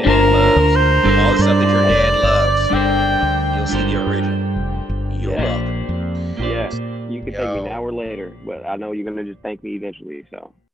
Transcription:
<<
  \new Staff \with { instrumentName = "Soprano saxophone" } { \time 4/4 \key g \minor \tempo 4 = 90 bes'4 c''4 d''2 | g''4. r2 r8 | r1 | r1 | }
  \new Staff \with { instrumentName = "Clean electric guitar" } { \time 4/4 \key g \minor <g d' f' bes' c'' a''>4. <g d' f' a' bes' c''>2~ <g d' f' a' bes' c''>8 | <g d' f' a' bes' c''>4. <g d' f' a' bes' c''>2~ <g d' f' a' bes' c''>8 | <bes f' g' c'' d''>4. <bes f' g' c'' d''>2~ <bes f' g' c'' d''>8 | <bes f' g' c'' d''>4. <bes f' g' c'' d''>4 <bes f' g' c'' g''>8. <bes f' g' c'' f''>8. | }
  \new Staff \with { instrumentName = "Fretless electric bass" } { \clef bass \time 4/4 \key g \minor g,,8. d,8. g,,16 r16 g,8. f,,16 r16 g,,8. | g,,8. d,8. g,,16 r16 g,8. f,,16 r16 g,,8. | bes,,8. f,8. bes,,16 r16 bes,8. g,,16 r16 bes,,8. | bes,,8. f,8. bes,,8 f,,8. bes,,16 r16 bes,,8. | }
>>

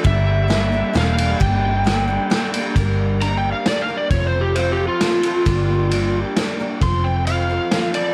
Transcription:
<<
  \new Staff \with { instrumentName = "Electric slide guitar" } { \time 3/4 \key g \minor \tempo 4 = 133 e''2 f''4 | g''2~ g''8 r8 | r4 \tuplet 3/2 { bes''8 g''8 f''8 d''8 f''8 d''8 } | \tuplet 3/2 { cis''8 c''8 g'8 c''8 g'8 f'8~ } f'4~ |
f'4. r4. | c'''8 g''8 f''4. d''8 | }
  \new Staff \with { instrumentName = "Tonewheel organ" } { \time 3/4 \key g \minor <bes g' d'' a''>2.~ | <bes g' d'' a''>2. | <g' bes' d'' bes''>2. | <a' c'' f'' c'''>2. |
<bes' d'' g'' d'''>2. | <a' c'' f'' c'''>2. | }
  \new Staff \with { instrumentName = "Twelve-string acoustic guitar" } { \time 3/4 \key g \minor <g, d g bes d' a'>4 <g bes d' a'>8 <g bes d' a'>8 <g bes d' a'>8 <g bes d' a'>8 | <g, d g bes d' a'>4 <g bes d' a'>8 <g bes d' a'>8 <g bes d' a'>8 <g bes d' a'>8 | <g, d g bes d' bes'>4 <g bes d' bes'>4 <g bes d' bes'>8 <g bes d' bes'>8 | <f c' f' a'>4 <f c' f' a'>4 <f c' f' a'>4 |
<g, d g bes d' g'>4 <g bes d' g'>4 <g bes d' g'>8 <g bes d' g'>8 | <f c' f' a'>4 <f c' f' a'>8 <c' f' a'>8 <f c' f' a'>4 | }
  \new Staff \with { instrumentName = "Clean electric guitar" } { \time 3/4 \key g \minor g,8 g8 bes8 d'8 g8 bes8 | g,8 g8 bes8 d'8 g8 bes8 | g,8 bes8 d'8 g8 d'8 bes'8 | f8 c'8 f'8 f8 f'8 a'8 |
g,8 bes8 d'8 g8 d'8 bes'8 | f8 c'8 f'8 f8 f'8 a'8 | }
  \new Staff \with { instrumentName = "Picked electric bass" } { \clef bass \time 3/4 \key g \minor g,,2 e,,4 | g,,2 r4 | g,,2 r4 | f,,2 r4 |
g,,2 r4 | f,,2 r4 | }
  \new DrumStaff \with { instrumentName = "Drums" } \drummode { \time 3/4 <bd cymr>4 <cymr sn>4 <cymr sn>8 cymr8 | <bd cymr>4 <cymr sn>4 <cymr sn>8 cymr8 | <bd cymr>4 cymr4 <cymr sn>4 | <bd cymr>4 cymr4 <cymr sn>8 cymr8 |
<bd cymr>4 cymr4 <cymr sn>4 | <bd cymr>4 cymr4 <cymr sn>8 cymr8 | }
>>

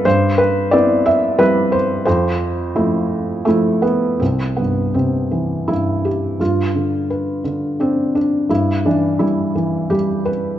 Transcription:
<<
  \new Staff \with { instrumentName = "Felt piano" } { \time 3/4 \key c \major \tempo 4 = 86 c''8 b'8 d''8 e''8 b'8 c''8 | c''2 a8 b8 | c'8 b8 c'4 e'8 g'8 | f'4. r8 c'8 d'8 |
e'8 d'8 e'4 g'8 b'8 | }
  \new Staff \with { instrumentName = "Felt piano" } { \clef bass \time 3/4 \key c \major g,4 <b c' e'>4 <g c' e'>4 | f,4 <f a e'>4 <f e'>4 | c,8 g,8 c8 e8 g,4 | g,8 d8 b'8 d8 d'4 |
g,8 e8 g8 e8 g4 | }
>>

